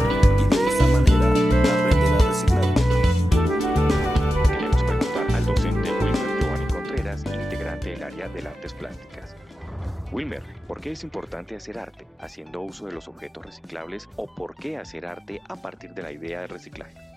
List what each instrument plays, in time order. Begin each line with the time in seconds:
Already playing: tine electric piano G3 C4 D4 E4 B4, horn section G4 B4 D5, flute B4
0.10 clean electric guitar D4 E4 B4
0.23 fingered electric bass G1, muted clean electric guitar stroke, kick, closed hi-hat
0.38 muted clean electric guitar stroke, closed hi-hat
0.52 flute B4, muted clean electric guitar stroke, snare
0.67 clean electric guitar D4 E4 B4
0.79 fingered electric bass C2, clean electric guitar D4 E4 B4, open hi-hat
0.94 muted clean electric guitar stroke, closed hi-hat
1.06 fingered electric bass B1, tine electric piano B2 F#3 A3 D4 G4, clean electric guitar D4 A4 B4, horn section A4 E5 B5, flute A4, kick, closed hi-hat
1.16 tine electric piano A4
1.22 muted clean electric guitar stroke, closed hi-hat
1.35 clean electric guitar D4 A4 D5, snare, closed hi-hat
1.50 fingered electric bass B1, clean electric guitar D4 A4 B4, flute C5, closed hi-hat
1.64 snare
1.78 muted clean electric guitar stroke, closed hi-hat
1.91 fingered electric bass D2, clean electric guitar D4 A4 B4, flute B4, kick, closed hi-hat
2.06 clean electric guitar D4 A4 B4, closed hi-hat
2.19 clean electric guitar D4 A4 B4, flute A4, kick, closed hi-hat
2.35 muted clean electric guitar stroke, closed hi-hat
2.47 fingered electric bass F#2, flute F#4, muted clean electric guitar stroke, kick, closed hi-hat
2.63 clean electric guitar D4 A4 B4, closed hi-hat
2.76 fingered electric bass B1, flute B4, muted clean electric guitar stroke, snare
2.90 clean electric guitar D4 A4 B4, snare, closed hi-hat
3.03 fingered electric bass F2, clean electric guitar D4 A4 B4, kick, open hi-hat
3.19 muted clean electric guitar stroke, closed hi-hat
3.31 fingered electric bass E2, string section E3 G3 D4 A4 F#5, clean electric guitar A3 D4 G4, tine electric piano A3 D4 E4 F#4 G4, horn section A4 B4 D5, flute A4, kick, closed hi-hat
3.46 flute G4, muted clean electric guitar stroke, closed hi-hat
3.60 clean electric guitar A3 D4 A4, flute F#4, closed hi-hat
3.74 fingered electric bass D2, clean electric guitar A3 D4 G4, flute A4, closed hi-hat
3.88 flute G4, muted clean electric guitar stroke, snare
4.02 flute F#4, muted clean electric guitar stroke, closed hi-hat
4.15 fingered electric bass D2, clean electric guitar A3 D4 G4, flute A4, kick, closed hi-hat
4.31 clean electric guitar A3 D4 G4, flute B4, closed hi-hat
4.44 muted clean electric guitar stroke, kick, closed hi-hat
4.48 flute G4
4.59 clean electric guitar A3 D4 G4, flute A4
4.72 fingered electric bass B1, flute B4, muted clean electric guitar stroke, kick, closed hi-hat
4.87 flute A4, muted clean electric guitar stroke, closed hi-hat
5.01 flute B4, muted clean electric guitar stroke, snare
5.15 clean electric guitar A3 D4 G4, flute G4, closed hi-hat
5.28 fingered electric bass A#1, clean electric guitar A3 D4 G4, open hi-hat
5.44 flute B4, muted clean electric guitar stroke, closed hi-hat
5.56 fingered electric bass A1, tine electric piano G3 A3 C#4 E4 A4, string section A3 G4, clean electric guitar A3 D4 G4, horn section G4 A4 C5, flute A4, kick, closed hi-hat
5.63 tine electric piano D4
5.71 flute G4, muted clean electric guitar stroke, closed hi-hat
5.85 clean electric guitar A3 D4 A4, flute B4, snare, closed hi-hat
6.00 fingered electric bass A1, clean electric guitar A3 D4 G4, flute A4, closed hi-hat
6.13 flute G4, muted clean electric guitar stroke, snare
6.28 muted clean electric guitar stroke, closed hi-hat
6.41 fingered electric bass C2, clean electric guitar A3 D4 G4, kick, snare, closed hi-hat
6.56 clean electric guitar A3 D4 G4, closed hi-hat
6.69 flute G4, muted clean electric guitar stroke, kick, closed hi-hat
6.85 clean electric guitar A3 D4 G4, closed hi-hat
6.97 fingered electric bass D2, muted clean electric guitar stroke, kick, closed hi-hat
7.12 muted clean electric guitar stroke, closed hi-hat
7.26 fingered electric bass G1, tine electric piano G3 B3 D4 F4 B4, string section G3 F4 B4, horn section F4 G4 B4, flute D5, muted clean electric guitar stroke, snare
7.41 clean electric guitar D4 F4 B4, snare, closed hi-hat
7.54 fingered electric bass C#2, clean electric guitar D4 F4 B4, open hi-hat
7.69 muted clean electric guitar stroke, closed hi-hat
7.81 fingered electric bass C2, tine electric piano G3 C4 D4 E4 A#4, string section G3 C4 E4, clean electric guitar D4 E4 B4, horn section E4 G4 C5, flute C5, kick, closed hi-hat
7.90 tine electric piano C5
7.96 flute D5, muted clean electric guitar stroke, closed hi-hat
8.10 clean electric guitar D4 E4 C5, flute A4, snare, closed hi-hat
8.25 fingered electric bass B1, clean electric guitar D4 E4 B4, flute B4, closed hi-hat
8.38 flute D5, muted clean electric guitar stroke, snare
8.53 flute C5, muted clean electric guitar stroke, closed hi-hat
8.66 fingered electric bass B1, clean electric guitar D4 E4 B4, flute B4, kick, snare, closed hi-hat
8.80 clean electric guitar D4 E4 B4, flute D5, closed hi-hat
8.94 flute C5, muted clean electric guitar stroke, kick, closed hi-hat
9.09 clean electric guitar D4 E4 B4, flute E5, closed hi-hat
9.22 fingered electric bass G1, flute D5, kick, closed hi-hat
9.37 flute C5, muted clean electric guitar stroke, closed hi-hat
9.50 flute B4, muted clean electric guitar stroke, snare
9.65 clean electric guitar D4 E4 B4, flute D5, snare, closed hi-hat
9.78 fingered electric bass C2, tine electric piano G3 C4 D4 E4 B4, clean electric guitar D4 E4 B4, flute C5, open hi-hat
9.93 flute B4, muted clean electric guitar stroke, closed hi-hat
10.05 fingered electric bass B1, tine electric piano A3 B3 C#4 F#4 B4, string section A3, clean electric guitar D4 A4 B4, horn section A4 B4 D5, flute A4, kick, closed hi-hat
10.13 tine electric piano D4
10.21 flute B4, muted clean electric guitar stroke, closed hi-hat
10.34 clean electric guitar D4 A4 D5, flute B4, closed hi-hat
10.49 fingered electric bass B1, clean electric guitar D4 A4 B4, flute G4, closed hi-hat
10.64 flute F#4, snare
10.77 flute E4, muted clean electric guitar stroke, closed hi-hat
10.90 fingered electric bass D2, clean electric guitar D4 A4 B4, flute D4, kick, closed hi-hat
11.05 flute C4, clean electric guitar D4 A4 B4, closed hi-hat
11.19 flute D4, muted clean electric guitar stroke, kick, closed hi-hat
11.33 clean electric guitar D4 A4 B4
11.47 fingered electric bass F#2, muted clean electric guitar stroke, kick, closed hi-hat
11.62 muted clean electric guitar stroke, closed hi-hat
11.74 fingered electric bass B1, muted clean electric guitar stroke, high tom
11.89 clean electric guitar D4 A4 B4
12.03 fingered electric bass C2, clean electric guitar D4 A4 B4, mid tom
12.17 muted clean electric guitar stroke, floor tom